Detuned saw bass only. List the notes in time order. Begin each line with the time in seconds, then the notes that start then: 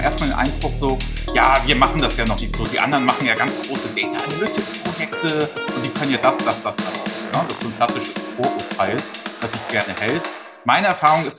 Already playing: D#1
2.65 D#1
2.81 G#1
3.09 F#1
3.48 G#1
4.19 D#1
5.13 F#1
5.41 F#1
6.12 F#1
6.78 F#1
7.06 D#1
7.22 G#1
7.50 F#1
7.89 G#1
8.60 D#1
9.54 F#1
9.81 F#1
10.25 C#2